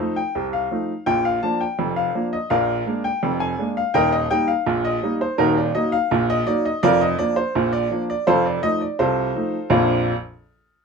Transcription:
0.00 0.19 F3 soft
0.00 0.19 A3 soft
0.00 0.19 D#4 medium
0.00 0.13 A4 medium
0.00 0.13 C5 medium
0.00 0.14 F5 medium
0.16 0.45 G5 medium
0.35 0.66 C2 medium
0.35 0.66 C3 medium
0.53 1.04 F5 medium
0.71 0.91 F3 soft
0.71 0.91 A3 soft
0.71 0.91 D#4 soft
1.06 1.37 A#1 medium
1.06 1.37 A#2 medium
1.06 1.25 G5 loud
1.25 1.43 F5 medium
1.43 1.63 F3 medium
1.43 1.63 A#3 soft
1.43 1.64 D4 medium
1.43 1.61 A5 medium
1.60 1.89 G5 medium
1.79 2.09 F1 medium
1.79 2.09 F2 medium
1.96 2.25 F5 medium
2.15 2.35 F3 soft
2.15 2.35 A#3 soft
2.15 2.35 D4 soft
2.33 2.51 D#5 medium
2.50 2.81 A#1 medium
2.50 2.81 A#2 medium
2.50 3.01 A#4 medium
2.50 3.01 D5 medium
2.50 2.93 F5 medium
2.86 3.06 G#3 soft
2.86 3.06 A#3 soft
2.86 3.07 D4 medium
3.04 3.39 G5 medium
3.23 3.53 F1 medium
3.23 3.53 F2 medium
3.40 3.69 G#5 medium
3.59 3.78 G#3 soft
3.59 3.79 A#3 soft
3.59 3.79 D4 soft
3.77 3.95 F5 medium
3.94 4.25 D#1 medium
3.94 4.25 D#2 medium
3.94 4.12 A#4 medium
3.94 4.11 D#5 medium
3.94 4.12 G5 loud
4.12 4.31 D#5 medium
4.31 4.51 G3 medium
4.31 4.51 A#3 medium
4.31 4.51 D#4 medium
4.31 4.49 G5 loud
4.48 4.77 F5 medium
4.66 4.97 A#1 medium
4.66 4.97 A#2 medium
4.85 5.13 D#5 medium
5.03 5.23 G3 soft
5.03 5.23 A#3 soft
5.03 5.23 D#4 medium
5.21 5.39 C5 medium
5.38 5.69 D#1 medium
5.38 5.69 D#2 medium
5.38 5.56 D#4 medium
5.38 5.56 F#4 medium
5.38 5.56 A#4 loud
5.57 5.75 D5 medium
5.75 5.95 F#3 soft
5.75 5.95 A#3 medium
5.75 5.95 D#4 medium
5.75 5.93 D#5 medium
5.92 6.27 F5 medium
6.11 6.42 A#1 medium
6.11 6.42 A#2 medium
6.30 6.47 D#5 loud
6.47 6.67 F#3 soft
6.47 6.67 A#3 soft
6.47 6.68 D#4 medium
6.47 6.65 D5 loud
6.65 6.83 D#5 medium
6.83 7.14 F1 medium
6.83 7.14 F2 loud
6.83 7.00 F4 medium
6.83 7.00 A#4 medium
6.83 7.01 D5 loud
7.01 7.19 D#5 medium
7.19 7.39 F3 medium
7.19 7.39 A#3 medium
7.19 7.40 D4 medium
7.19 7.37 D5 loud
7.36 7.71 C5 medium
7.55 7.86 A#1 medium
7.55 7.86 A#2 medium
7.73 8.02 D5 medium
7.91 8.11 F3 soft
7.91 8.11 A#3 soft
7.91 8.12 D4 medium
8.10 8.27 D5 medium
8.27 8.58 F1 medium
8.27 8.58 F2 medium
8.27 8.44 F4 medium
8.27 8.44 A4 medium
8.27 8.45 C5 loud
8.46 8.64 D5 medium
8.63 8.83 F3 soft
8.63 8.84 A3 soft
8.63 8.84 D#4 soft
8.63 8.81 D#5 loud
8.81 8.99 D5 medium
8.99 9.30 C2 medium
8.99 9.31 C3 medium
8.99 9.69 F4 medium
8.99 9.69 A4 medium
8.99 9.68 C5 medium
9.35 9.56 F3 soft
9.35 9.56 A3 soft
9.35 9.56 D#4 soft
9.70 10.11 A#1 loud
9.70 10.11 F2 medium
9.70 10.11 F3 medium
9.70 10.12 A#3 medium
9.70 10.12 D4 medium
9.70 10.12 F4 medium
9.70 10.12 D5 medium

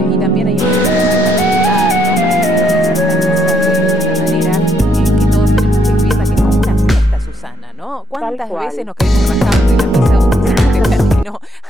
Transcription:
0.00 0.56 C#3 medium
0.00 0.61 F3 medium
0.00 0.57 F#3 medium
0.00 0.56 G#3 medium
0.00 0.61 G#3 medium
0.00 0.56 B3 medium
0.00 0.59 B3 medium
0.00 0.61 C#4 medium
0.00 0.26 D#4 loud
0.00 0.57 D#4 medium
0.00 0.60 F4 medium
0.00 0.56 F#4 medium
0.00 0.61 F#4 loud
0.00 0.61 G#4 loud
0.57 2.13 F#3 medium
0.57 2.15 G#3 medium
0.57 2.13 A#3 medium
0.57 2.14 B3 medium
0.57 2.15 D#4 medium
0.57 2.14 D#4 medium
0.57 2.15 F#4 medium
0.57 2.15 G#4 medium
0.57 2.15 A#4 medium
0.57 0.87 B4 medium
0.57 downlifter medium
0.57 shaker medium
0.73 shaker soft
0.85 1.40 D#5 loud
0.85 shaker medium
1.00 shaker soft
1.11 shaker medium
1.26 shaker medium
1.38 1.66 F#5 medium
1.38 shaker medium
1.52 shaker soft
1.64 1.92 G#5 loud
1.64 shaker medium
1.78 shaker medium
1.90 2.19 F#5 loud
1.90 shaker medium
2.05 shaker medium
2.16 2.69 F3 medium
2.16 2.69 G3 medium
2.16 2.69 A3 medium
2.16 2.69 B3 medium
2.16 2.69 D4 medium
2.16 2.70 D4 medium
2.16 2.69 F4 medium
2.16 2.70 G4 medium
2.16 2.69 A4 medium
2.16 2.69 B4 medium
2.16 2.45 F5 loud
2.16 shaker medium
2.31 shaker medium
2.43 2.95 D#5 medium
2.43 shaker medium
2.57 shaker soft
2.68 4.23 E3 medium
2.68 4.78 E3 medium
2.68 4.78 F#3 medium
2.68 4.24 G#3 medium
2.68 4.24 A#3 medium
2.68 4.78 C#4 medium
2.68 6.34 D#4 medium
2.68 4.25 D#4 medium
2.68 4.78 G#4 medium
2.68 6.34 A#4 medium
2.68 shaker medium
2.72 4.25 F#4 medium
2.84 shaker soft
2.95 4.50 C#5 loud
2.95 shaker loud
3.10 shaker soft
3.22 shaker medium
3.36 shaker medium
3.48 shaker medium
3.62 shaker soft
3.74 shaker medium
3.89 shaker medium
4.01 shaker medium
4.15 shaker medium
4.26 4.79 E3 medium
4.26 4.80 G#3 soft
4.26 4.78 A#3 medium
4.26 4.80 D#4 medium
4.26 4.35 F#4 soft
4.26 shaker medium
4.35 4.81 G#4 medium
4.42 shaker medium
4.53 shaker medium
4.68 shaker soft
4.78 6.34 G#1 medium
4.78 6.34 F#3 medium
4.78 6.88 G#3 medium
4.78 6.34 A#3 medium
4.78 6.35 B3 medium
4.78 6.35 D#4 medium
4.78 6.88 F#4 medium
4.78 6.36 G#4 medium
4.78 shaker medium
4.94 shaker soft
5.06 shaker medium
5.20 shaker medium
5.32 shaker medium
5.47 shaker medium
5.58 cross-stick medium
5.58 shaker medium
5.73 shaker soft
5.85 shaker medium
5.99 shaker medium
6.11 cross-stick medium
6.11 shaker medium
6.25 shaker soft
6.37 6.89 G#1 medium
6.37 6.90 F#3 medium
6.37 6.90 G#3 medium
6.37 6.89 C4 medium
6.37 6.90 C4 medium
6.37 6.91 D#4 medium
6.37 6.91 G#4 medium
6.37 shaker medium
6.52 shaker soft
6.63 cross-stick loud
6.63 shaker medium
6.78 shaker soft
6.90 kick loud
6.90 snare medium
9.00 9.36 G#1 loud
9.00 9.33 F#3 medium
9.00 9.33 A#3 medium
9.00 9.33 B3 medium
9.00 9.33 D#4 medium
9.00 9.34 G#4 loud
9.00 kick loud
9.00 crash loud
9.00 low conga medium
9.00 shaker medium
9.15 low bongo medium
9.15 shaker medium
9.27 shaker loud
9.41 9.75 G#1 medium
9.41 9.82 F#3 medium
9.41 9.82 A#3 medium
9.41 9.83 B3 medium
9.41 9.83 D#4 medium
9.41 9.48 G#4 medium
9.41 low bongo medium
9.41 shaker medium
9.49 9.86 A#4 loud
9.49 clap medium
9.49 high bongo medium
9.49 low conga medium
9.53 kick loud
9.53 shaker medium
9.68 shaker medium
9.79 cross-stick medium
9.79 low bongo medium
9.79 shaker medium
9.93 10.58 F#3 medium
9.93 10.58 A#3 medium
9.93 10.57 B3 medium
9.93 10.59 D#4 medium
9.93 10.00 F#4 medium
9.93 mid tom medium
9.93 shaker medium
10.02 10.62 G#4 loud
10.02 low conga medium
10.06 kick loud
10.06 shaker medium
10.20 shaker medium
10.32 10.55 F#1 loud
10.32 cross-stick medium
10.32 shaker medium
10.47 low bongo medium
10.47 shaker medium
10.58 10.81 G1 loud
10.58 11.01 G3 medium
10.58 11.02 B3 medium
10.58 11.02 D4 medium
10.58 11.02 F4 medium
10.58 11.02 A4 loud
10.58 kick medium
10.58 clap loud
10.58 high bongo medium
10.58 shaker medium
10.73 shaker medium
10.85 10.97 G#1 medium
10.85 cross-stick loud
10.85 open hi-hat medium
10.85 high bongo medium
10.85 shaker loud
10.99 11.10 G1 loud
10.99 high bongo soft
10.99 shaker medium
11.11 11.23 F#1 loud
11.11 11.23 F#3 medium
11.11 11.23 A#3 medium
11.11 11.23 D#4 medium
11.11 11.23 E4 medium
11.11 11.23 G#4 loud
11.11 kick loud
11.11 low conga medium
11.11 shaker medium

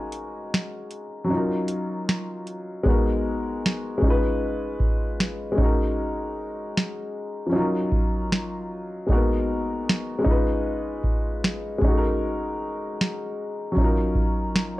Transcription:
0.00 1.23 G#3 medium
0.00 1.25 C#4 medium
0.00 1.26 D#4 medium
0.00 1.28 F#4 medium
0.00 1.29 A#4 medium
0.00 1.31 G#5 medium
0.12 closed hi-hat medium
0.54 snare loud
0.91 closed hi-hat medium
1.24 2.80 F#3 medium
1.24 2.81 C#4 medium
1.30 2.83 D#4 medium
1.30 2.84 F4 medium
1.37 2.86 A#4 medium
1.68 closed hi-hat medium
2.09 snare medium
2.47 closed hi-hat medium
2.83 3.96 G#3 medium
2.83 4.02 B3 medium
2.83 4.02 D#4 medium
2.83 kick medium
2.88 4.04 F#4 medium
2.88 4.04 A#4 medium
3.66 snare loud
3.98 5.50 G#3 medium
3.98 5.54 C#4 medium
4.02 5.56 D#4 medium
4.02 kick loud
4.07 5.57 F4 medium
4.07 5.59 B4 medium
4.80 kick medium
5.20 snare loud
5.52 7.46 G#3 medium
5.52 7.48 C#4 medium
5.58 7.49 D#4 medium
5.58 7.51 F#4 medium
5.58 kick loud
5.64 7.52 A#4 medium
6.77 snare loud
7.46 7.58 F3 medium
7.46 9.04 C#4 medium
7.53 9.06 F#3 medium
7.53 9.05 D#4 medium
7.53 9.07 F4 medium
7.59 9.09 A#4 medium
7.92 kick medium
8.32 snare loud
9.07 10.17 G#3 medium
9.07 9.16 A#3 soft
9.07 10.23 D#4 medium
9.07 kick loud
9.11 10.29 B3 medium
9.11 10.27 F#4 medium
9.11 10.28 A#4 medium
9.89 snare loud
10.19 11.75 G#3 medium
10.19 11.76 C#4 medium
10.24 11.78 D#4 medium
10.24 11.79 F4 medium
10.24 kick medium
10.31 11.81 B4 medium
11.04 kick medium
11.44 snare loud
11.78 13.71 G#3 medium
11.78 13.72 C#4 medium
11.78 kick loud
11.85 13.74 D#4 medium
11.85 13.76 F#4 medium
11.91 11.94 A4 medium
11.97 13.80 A#4 medium
13.01 snare medium
13.72 14.79 F#3 medium
13.72 14.79 C#4 medium
13.77 14.79 D#4 medium
13.77 kick medium
13.81 14.17 F4 medium
13.81 14.19 A#4 medium
14.15 kick medium
14.56 snare loud

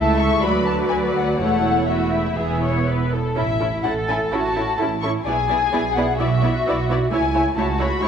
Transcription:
0.00 0.38 C#2 soft
0.00 0.39 C#2 soft
0.00 0.18 A3 soft
0.00 0.42 E4 medium
0.00 0.42 A4 medium
0.00 0.42 E5 medium
0.00 0.19 A5 medium
0.18 0.42 G#3 soft
0.18 0.43 C#6 medium
0.42 1.40 D2 soft
0.42 1.40 D2 medium
0.42 1.40 F#3 medium
0.42 1.40 F#4 soft
0.42 1.40 B4 soft
0.42 1.40 D5 medium
0.42 0.66 B5 medium
0.67 0.75 A5 medium
0.89 0.97 G#5 medium
1.15 1.38 F#5 soft
1.39 2.38 E1 soft
1.39 2.37 E2 soft
1.39 1.88 A3 soft
1.39 1.88 E4 soft
1.39 1.89 A4 soft
1.39 1.90 C#5 soft
1.39 1.88 F#5 medium
1.89 2.38 A3 soft
1.89 2.37 E4 soft
1.89 2.12 F#4 medium
1.89 2.88 E5 soft
2.13 2.39 E4 soft
2.37 3.15 E1 soft
2.37 3.14 E2 soft
2.37 3.15 B3 soft
2.37 3.14 E4 soft
2.37 2.63 G#4 medium
2.62 2.87 C#5 medium
2.87 3.12 B4 soft
3.11 3.36 A4 medium
3.35 3.80 A1 soft
3.35 3.43 C#4 soft
3.35 3.44 E4 soft
3.35 3.82 E4 soft
3.35 3.45 E4 soft
3.35 3.45 A4 soft
3.35 3.81 E5 medium
3.60 3.68 C#4 soft
3.60 3.68 E4 soft
3.60 3.68 A4 soft
3.84 4.28 A1 soft
3.84 3.92 C#4 soft
3.84 3.92 E4 soft
3.84 4.33 A4 medium
3.84 3.93 A4 soft
3.84 3.92 F#5 medium
4.08 4.16 C#4 soft
4.08 4.16 E4 soft
4.08 4.17 E4 soft
4.08 4.17 A4 soft
4.08 4.16 G#5 medium
4.32 4.75 A1 medium
4.32 4.40 C#4 soft
4.32 4.40 E4 soft
4.32 4.80 F#4 medium
4.32 4.40 A4 soft
4.32 5.01 A5 medium
4.55 4.65 C#4 soft
4.55 4.63 E4 soft
4.55 4.65 E4 soft
4.55 4.63 A4 soft
4.78 5.21 A1 soft
4.78 4.89 C#4 soft
4.78 4.87 E4 soft
4.78 4.89 E4 soft
4.78 5.27 E4 soft
4.78 4.86 A4 soft
5.02 5.12 C#4 soft
5.02 5.10 E4 soft
5.02 5.12 E4 soft
5.02 5.10 A4 soft
5.02 5.10 C#6 medium
5.26 5.68 B1 soft
5.26 5.35 B3 medium
5.26 5.34 E4 soft
5.26 5.36 E4 soft
5.26 6.18 G#4 medium
5.26 5.34 D5 soft
5.26 5.95 G#5 medium
5.49 5.58 B3 soft
5.49 5.57 E4 soft
5.49 5.58 E4 soft
5.49 5.57 D5 soft
5.73 6.14 B1 medium
5.73 5.81 B3 soft
5.73 5.81 E4 soft
5.73 5.81 D5 soft
5.96 6.05 B3 soft
5.96 6.04 E4 soft
5.96 6.05 E4 soft
5.96 6.04 D5 soft
5.96 6.19 F#5 medium
6.19 6.61 B1 medium
6.19 6.27 B3 soft
6.19 6.27 E4 soft
6.19 6.28 E4 soft
6.19 7.12 F#4 medium
6.19 6.28 D5 soft
6.19 6.88 E5 medium
6.42 6.50 B3 soft
6.42 6.50 E4 soft
6.42 6.51 E4 soft
6.42 6.51 D5 soft
6.66 7.07 B1 soft
6.66 6.74 B3 soft
6.66 6.74 E4 soft
6.66 6.76 E4 soft
6.66 6.76 D5 soft
6.89 6.97 B3 soft
6.89 6.97 E4 soft
6.89 6.98 E4 soft
6.89 6.99 D5 soft
7.11 7.53 C#2 soft
7.11 7.19 A3 soft
7.11 7.19 E4 soft
7.11 7.57 E4 medium
7.11 7.21 E4 soft
7.11 7.21 C#5 soft
7.11 7.54 G#5 medium
7.34 7.42 A3 soft
7.34 7.42 E4 soft
7.34 7.43 E4 soft
7.34 7.44 C#5 soft
7.56 7.98 C#2 medium
7.56 7.64 A3 soft
7.56 7.64 E4 soft
7.56 7.66 E4 soft
7.56 8.02 F#4 medium
7.56 7.65 C#5 soft
7.56 7.81 A5 medium
7.79 7.87 A3 soft
7.79 7.87 E4 soft
7.79 7.88 E4 soft
7.79 7.88 C#5 soft
7.79 8.04 B5 medium
8.01 8.07 C#2 medium
8.01 8.07 A3 medium
8.01 8.07 E4 medium
8.01 8.07 E4 soft
8.01 8.07 C#5 soft
8.01 8.07 C#6 medium

